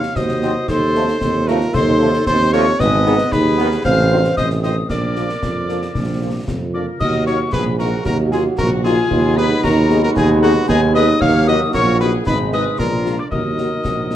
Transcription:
Already playing: C#5 F5 F6
0.03 snare
0.16 D#2 F#4 C5 D#5 D#6, concert bass drum, snare
0.29 snare
0.42 F#3 C4 D#4 F#4, snare
0.68 D#2 D#4 A4 C5 C6, concert bass drum, snare, crash
0.95 F3 A3 C4 F4 A4, snare
1.08 snare
1.21 D#2 C4, concert bass drum, snare
1.48 F3 A3 C4 F4 F#4 A4 A#4 A#5, snare
1.61 snare
1.74 D#2 D#4 A4 C5 C6, concert bass drum, snare
2.00 F3 A3 C4 F4 A4
2.14 snare
2.27 D#2 C4 A4 C5 C6, concert bass drum, snare
2.40 snare
2.53 F3 A3 C4 F4 A4 A#4 C#5 C#6, snare
2.79 G#1 B3 B4 D#5 D#6, concert bass drum, snare, crash
3.05 D#3 B3 D#4 G#4, snare
3.18 snare
3.32 D#2 D#4 G#4 B4 B5, concert bass drum, snare
3.58 D#3 B3 D#4 G#4, snare
3.72 snare
3.84 A1 C4 C5 F5 F6, concert bass drum, snare
4.11 D#3 C4 D4 D#4 F4
4.24 snare
4.36 A1 C4 C5 D#5 D#6, concert bass drum, snare
4.50 snare
4.62 D#3 C4 D#4 F4 C5 D#5 D#6, snare
4.89 A#1 D4 A#4 D5 D6, concert bass drum, snare, crash
5.16 F3 A#3 D4 F4, snare
5.29 snare
5.42 F2 F4, concert bass drum, snare
5.68 F3 A#3 D4 F4, snare
5.82 snare
5.95 A#1 D4, concert bass drum, snare
6.21 F3 A#3 D4 F4
6.47 F2 F4, concert bass drum, snare
6.74 F3 A#3 D4 F4 A#4 D5 D6
7.00 D#2 F#3 A#3 F#4 A#4 D#5 D#6, concert bass drum, crash
7.26 A#3 D#4 F#4 A#4 C#5 C#6, snare
7.52 A#1 G#4 B4 B5, concert bass drum, snare
7.78 A#3 D#4 F#4 A#4 A#5, snare
8.05 D#2 F#4 A#4 A#5, concert bass drum, snare
8.32 A#3 D#4 F4 F#4 G#4 G#5, snare
8.58 A#1 F#4 A#4 A#5, concert bass drum, snare
8.84 A#3 D#4 F4 F#4 G#4 G#5, snare
9.10 D#2 G#3 B3 F4, concert bass drum, crash
9.37 B3 D#4 G#4 B4 B5, snare
9.63 D#2 F#4 A#4 A#5, concert bass drum, snare
9.90 B3 D#4 G#4, snare
10.02 F#4 A#4 A#5
10.15 D#2 D#4 G#4 G#5, concert bass drum, snare
10.41 B3 D#4 F#4 G#4 F#5, snare
10.67 D#2 D#4 G#4 G#5, concert bass drum, snare
10.94 B3 D#4 G#4 B4 D#5 D#6, snare
11.20 D#2 F#3 A#3 C#5 F5 F6, concert bass drum, crash
11.47 A#3 D#4 F#4 B4 D#5 D#6, snare
11.73 A#1 F4 A#4 C#5 C#6, concert bass drum, snare
11.99 A#3 D#4 F#4 G#4 B4 B5, snare
12.25 G#1 G#3 D#4 G#4 B4 B5, concert bass drum, snare
12.53 G#3 D#4 G#4 B4 D#5 D#6, snare
12.79 A#1 D4 F4 A#4 A#5, concert bass drum, snare
13.05 G#3 D4 F4, snare
13.18 A#4 D5 D6
13.31 D#2 F#3 D#4 F#4 A#4 D#5 D#6, concert bass drum, crash
13.57 F#3 D#4 F#4, snare
13.84 A#1, concert bass drum, snare
14.10 F#3 D#4 F#4, snare

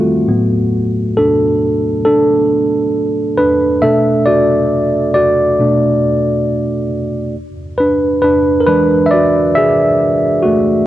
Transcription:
Already playing: D#3 G3 A3 C4 F4 F#4 A4
0.28 A2 F#3 B3
1.17 D4 A4
2.05 D4 A4
3.38 D4 B4
3.82 B2 A3 D4 A4 E5
4.26 F#4 D5
5.14 F#4 D5
5.60 B2 A3 D4
7.78 D4 B4
8.22 D4 B4
8.60 A#4
8.67 E3 G#3 D4 B4
9.06 E5
9.11 F#4 D5
9.55 G#4 E5
10.43 A3 F#4

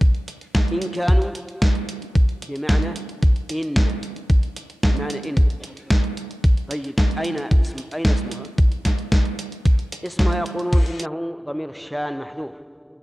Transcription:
0.01 kick, closed hi-hat
0.15 closed hi-hat
0.28 closed hi-hat
0.41 closed hi-hat
0.55 kick, snare, closed hi-hat
0.68 closed hi-hat
0.82 closed hi-hat
0.95 closed hi-hat
1.08 kick, closed hi-hat
1.22 closed hi-hat
1.35 closed hi-hat
1.49 closed hi-hat
1.62 kick, snare, closed hi-hat
1.75 closed hi-hat
1.89 closed hi-hat
2.02 closed hi-hat
2.15 kick, closed hi-hat
2.29 closed hi-hat
2.42 closed hi-hat
2.56 closed hi-hat
2.69 kick, snare, closed hi-hat
2.82 closed hi-hat
2.96 closed hi-hat
3.09 closed hi-hat
3.23 kick, closed hi-hat
3.36 closed hi-hat
3.49 closed hi-hat
3.63 closed hi-hat
3.76 kick, snare, closed hi-hat
3.90 closed hi-hat
4.03 closed hi-hat
4.16 closed hi-hat
4.30 kick, closed hi-hat
4.43 closed hi-hat
4.56 closed hi-hat
4.70 closed hi-hat
4.83 kick, snare, closed hi-hat
4.97 closed hi-hat
5.10 closed hi-hat
5.23 closed hi-hat
5.37 kick, closed hi-hat
5.50 closed hi-hat
5.64 closed hi-hat
5.77 closed hi-hat
5.90 kick, snare, closed hi-hat
6.04 closed hi-hat
6.17 closed hi-hat
6.31 closed hi-hat
6.44 kick, closed hi-hat
6.57 closed hi-hat
6.71 closed hi-hat
6.84 closed hi-hat
6.98 kick, snare, closed hi-hat
7.11 closed hi-hat
7.24 closed hi-hat
7.38 closed hi-hat
7.51 kick, closed hi-hat
7.65 closed hi-hat
7.78 closed hi-hat
7.91 closed hi-hat
8.05 kick, snare, closed hi-hat
8.18 closed hi-hat
8.31 closed hi-hat
8.45 closed hi-hat
8.58 kick, closed hi-hat
8.72 closed hi-hat
8.85 kick, snare, closed hi-hat
8.99 closed hi-hat
9.12 kick, snare, closed hi-hat
9.25 closed hi-hat
9.39 closed hi-hat
9.52 closed hi-hat
9.65 kick, closed hi-hat
9.79 closed hi-hat
9.92 closed hi-hat
10.06 closed hi-hat
10.19 kick, snare, closed hi-hat
10.33 closed hi-hat
10.46 closed hi-hat
10.59 closed hi-hat
10.73 kick, closed hi-hat, crash
10.86 closed hi-hat
11.00 closed hi-hat

